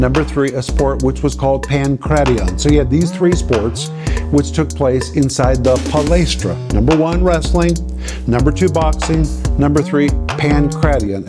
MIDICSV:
0, 0, Header, 1, 3, 480
1, 0, Start_track
1, 0, Tempo, 422535
1, 1135, Time_signature, 4, 2, 24, 8
1, 12570, End_track
2, 0, Start_track
2, 0, Title_t, "808-style bass"
2, 0, Program_c, 0, 38
2, 0, Note_on_c, 0, 35, 104
2, 395, Note_off_c, 0, 35, 0
2, 782, Note_on_c, 0, 35, 99
2, 2176, Note_off_c, 0, 35, 0
2, 2334, Note_on_c, 0, 35, 108
2, 2687, Note_off_c, 0, 35, 0
2, 2701, Note_on_c, 0, 35, 105
2, 3040, Note_off_c, 0, 35, 0
2, 3055, Note_on_c, 0, 39, 106
2, 3422, Note_on_c, 0, 54, 101
2, 3439, Note_off_c, 0, 39, 0
2, 3757, Note_off_c, 0, 54, 0
2, 3774, Note_on_c, 0, 39, 101
2, 4255, Note_on_c, 0, 51, 98
2, 4272, Note_off_c, 0, 39, 0
2, 4604, Note_off_c, 0, 51, 0
2, 4621, Note_on_c, 0, 39, 104
2, 6016, Note_off_c, 0, 39, 0
2, 6174, Note_on_c, 0, 39, 103
2, 6866, Note_off_c, 0, 39, 0
2, 6894, Note_on_c, 0, 35, 113
2, 7262, Note_on_c, 0, 47, 103
2, 7279, Note_off_c, 0, 35, 0
2, 7597, Note_off_c, 0, 47, 0
2, 7613, Note_on_c, 0, 35, 104
2, 7845, Note_off_c, 0, 35, 0
2, 8094, Note_on_c, 0, 35, 106
2, 8447, Note_off_c, 0, 35, 0
2, 8461, Note_on_c, 0, 35, 102
2, 9492, Note_off_c, 0, 35, 0
2, 9534, Note_on_c, 0, 42, 104
2, 9995, Note_off_c, 0, 42, 0
2, 10015, Note_on_c, 0, 35, 102
2, 10367, Note_off_c, 0, 35, 0
2, 10382, Note_on_c, 0, 35, 102
2, 10721, Note_off_c, 0, 35, 0
2, 10735, Note_on_c, 0, 39, 111
2, 11102, Note_on_c, 0, 54, 101
2, 11119, Note_off_c, 0, 39, 0
2, 11437, Note_off_c, 0, 54, 0
2, 11454, Note_on_c, 0, 39, 107
2, 11695, Note_on_c, 0, 51, 101
2, 11712, Note_off_c, 0, 39, 0
2, 11923, Note_off_c, 0, 51, 0
2, 11934, Note_on_c, 0, 51, 108
2, 12287, Note_off_c, 0, 51, 0
2, 12302, Note_on_c, 0, 39, 102
2, 12570, Note_off_c, 0, 39, 0
2, 12570, End_track
3, 0, Start_track
3, 0, Title_t, "Drums"
3, 175, Note_on_c, 9, 39, 121
3, 289, Note_off_c, 9, 39, 0
3, 541, Note_on_c, 9, 42, 76
3, 655, Note_off_c, 9, 42, 0
3, 782, Note_on_c, 9, 36, 99
3, 782, Note_on_c, 9, 42, 88
3, 895, Note_off_c, 9, 36, 0
3, 895, Note_off_c, 9, 42, 0
3, 896, Note_on_c, 9, 37, 89
3, 896, Note_on_c, 9, 42, 78
3, 1009, Note_off_c, 9, 37, 0
3, 1009, Note_off_c, 9, 42, 0
3, 1134, Note_on_c, 9, 42, 82
3, 1248, Note_off_c, 9, 42, 0
3, 1502, Note_on_c, 9, 42, 90
3, 1615, Note_off_c, 9, 42, 0
3, 1855, Note_on_c, 9, 37, 89
3, 1857, Note_on_c, 9, 42, 73
3, 1969, Note_off_c, 9, 37, 0
3, 1971, Note_off_c, 9, 42, 0
3, 2095, Note_on_c, 9, 42, 74
3, 2208, Note_off_c, 9, 42, 0
3, 2462, Note_on_c, 9, 42, 76
3, 2575, Note_off_c, 9, 42, 0
3, 2575, Note_on_c, 9, 39, 112
3, 2688, Note_off_c, 9, 39, 0
3, 2702, Note_on_c, 9, 36, 99
3, 2702, Note_on_c, 9, 42, 88
3, 2815, Note_off_c, 9, 36, 0
3, 2815, Note_off_c, 9, 42, 0
3, 2815, Note_on_c, 9, 42, 81
3, 2816, Note_on_c, 9, 37, 91
3, 2929, Note_off_c, 9, 37, 0
3, 2929, Note_off_c, 9, 42, 0
3, 3054, Note_on_c, 9, 42, 86
3, 3055, Note_on_c, 9, 36, 117
3, 3168, Note_off_c, 9, 36, 0
3, 3168, Note_off_c, 9, 42, 0
3, 3422, Note_on_c, 9, 42, 88
3, 3535, Note_off_c, 9, 42, 0
3, 3774, Note_on_c, 9, 36, 84
3, 3775, Note_on_c, 9, 37, 89
3, 3777, Note_on_c, 9, 42, 75
3, 3887, Note_off_c, 9, 36, 0
3, 3888, Note_off_c, 9, 37, 0
3, 3890, Note_off_c, 9, 42, 0
3, 4015, Note_on_c, 9, 39, 118
3, 4129, Note_off_c, 9, 39, 0
3, 4381, Note_on_c, 9, 42, 79
3, 4495, Note_off_c, 9, 42, 0
3, 4621, Note_on_c, 9, 36, 97
3, 4621, Note_on_c, 9, 42, 85
3, 4735, Note_off_c, 9, 36, 0
3, 4735, Note_off_c, 9, 42, 0
3, 4736, Note_on_c, 9, 37, 91
3, 4736, Note_on_c, 9, 42, 79
3, 4849, Note_off_c, 9, 37, 0
3, 4849, Note_off_c, 9, 42, 0
3, 4974, Note_on_c, 9, 42, 83
3, 5088, Note_off_c, 9, 42, 0
3, 5342, Note_on_c, 9, 42, 87
3, 5455, Note_off_c, 9, 42, 0
3, 5695, Note_on_c, 9, 37, 90
3, 5697, Note_on_c, 9, 42, 75
3, 5808, Note_off_c, 9, 37, 0
3, 5810, Note_off_c, 9, 42, 0
3, 5934, Note_on_c, 9, 42, 64
3, 6014, Note_off_c, 9, 42, 0
3, 6014, Note_on_c, 9, 42, 64
3, 6094, Note_off_c, 9, 42, 0
3, 6094, Note_on_c, 9, 42, 63
3, 6174, Note_on_c, 9, 36, 97
3, 6208, Note_off_c, 9, 42, 0
3, 6288, Note_off_c, 9, 36, 0
3, 6301, Note_on_c, 9, 42, 76
3, 6415, Note_off_c, 9, 42, 0
3, 6415, Note_on_c, 9, 38, 59
3, 6528, Note_off_c, 9, 38, 0
3, 6541, Note_on_c, 9, 42, 85
3, 6542, Note_on_c, 9, 38, 64
3, 6654, Note_off_c, 9, 38, 0
3, 6654, Note_on_c, 9, 38, 90
3, 6655, Note_off_c, 9, 42, 0
3, 6655, Note_on_c, 9, 42, 83
3, 6768, Note_off_c, 9, 38, 0
3, 6769, Note_off_c, 9, 42, 0
3, 6781, Note_on_c, 9, 38, 91
3, 6894, Note_on_c, 9, 36, 113
3, 6894, Note_on_c, 9, 42, 86
3, 6894, Note_on_c, 9, 49, 104
3, 6895, Note_off_c, 9, 38, 0
3, 7007, Note_off_c, 9, 42, 0
3, 7008, Note_off_c, 9, 36, 0
3, 7008, Note_off_c, 9, 49, 0
3, 7261, Note_on_c, 9, 42, 88
3, 7375, Note_off_c, 9, 42, 0
3, 7613, Note_on_c, 9, 36, 87
3, 7616, Note_on_c, 9, 42, 73
3, 7727, Note_off_c, 9, 36, 0
3, 7730, Note_off_c, 9, 42, 0
3, 7855, Note_on_c, 9, 39, 120
3, 7968, Note_off_c, 9, 39, 0
3, 8094, Note_on_c, 9, 36, 99
3, 8208, Note_off_c, 9, 36, 0
3, 8335, Note_on_c, 9, 42, 80
3, 8449, Note_off_c, 9, 42, 0
3, 8461, Note_on_c, 9, 36, 102
3, 8575, Note_off_c, 9, 36, 0
3, 8575, Note_on_c, 9, 42, 47
3, 8655, Note_off_c, 9, 42, 0
3, 8655, Note_on_c, 9, 42, 66
3, 8734, Note_off_c, 9, 42, 0
3, 8734, Note_on_c, 9, 42, 82
3, 8814, Note_off_c, 9, 42, 0
3, 8814, Note_on_c, 9, 42, 87
3, 8927, Note_off_c, 9, 42, 0
3, 9182, Note_on_c, 9, 42, 88
3, 9295, Note_off_c, 9, 42, 0
3, 9534, Note_on_c, 9, 36, 84
3, 9537, Note_on_c, 9, 42, 72
3, 9648, Note_off_c, 9, 36, 0
3, 9651, Note_off_c, 9, 42, 0
3, 9775, Note_on_c, 9, 42, 75
3, 9855, Note_off_c, 9, 42, 0
3, 9855, Note_on_c, 9, 42, 61
3, 9935, Note_off_c, 9, 42, 0
3, 9935, Note_on_c, 9, 42, 44
3, 10015, Note_on_c, 9, 36, 102
3, 10048, Note_off_c, 9, 42, 0
3, 10128, Note_off_c, 9, 36, 0
3, 10142, Note_on_c, 9, 42, 80
3, 10254, Note_on_c, 9, 39, 122
3, 10255, Note_off_c, 9, 42, 0
3, 10368, Note_off_c, 9, 39, 0
3, 10382, Note_on_c, 9, 36, 98
3, 10495, Note_off_c, 9, 36, 0
3, 10495, Note_on_c, 9, 46, 59
3, 10609, Note_off_c, 9, 46, 0
3, 10734, Note_on_c, 9, 42, 89
3, 10735, Note_on_c, 9, 36, 115
3, 10848, Note_off_c, 9, 36, 0
3, 10848, Note_off_c, 9, 42, 0
3, 11102, Note_on_c, 9, 42, 88
3, 11215, Note_off_c, 9, 42, 0
3, 11454, Note_on_c, 9, 36, 87
3, 11457, Note_on_c, 9, 42, 76
3, 11568, Note_off_c, 9, 36, 0
3, 11571, Note_off_c, 9, 42, 0
3, 11695, Note_on_c, 9, 39, 122
3, 11809, Note_off_c, 9, 39, 0
3, 11935, Note_on_c, 9, 36, 102
3, 12048, Note_off_c, 9, 36, 0
3, 12175, Note_on_c, 9, 42, 76
3, 12288, Note_off_c, 9, 42, 0
3, 12302, Note_on_c, 9, 36, 103
3, 12414, Note_on_c, 9, 42, 48
3, 12415, Note_off_c, 9, 36, 0
3, 12494, Note_off_c, 9, 42, 0
3, 12494, Note_on_c, 9, 42, 65
3, 12570, Note_off_c, 9, 42, 0
3, 12570, End_track
0, 0, End_of_file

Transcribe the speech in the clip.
number three, a sport which was called pankration. So you had these three sports which took place inside the palestra. Number one, wrestling, number two, boxing, number three, pankration.